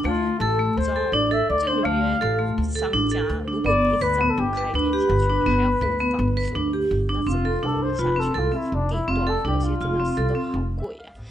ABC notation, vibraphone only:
X:1
M:5/4
L:1/8
Q:1/4=166
K:Flyd
V:1 name="Vibraphone"
A,2 A A,2 A D A2 D | A,2 A A,2 A D A2 D | B,2 B B,2 B D G2 D | B,2 B B,2 B D G2 D |
C A D2 F C A C2 z | C A D2 F C A C2 z |]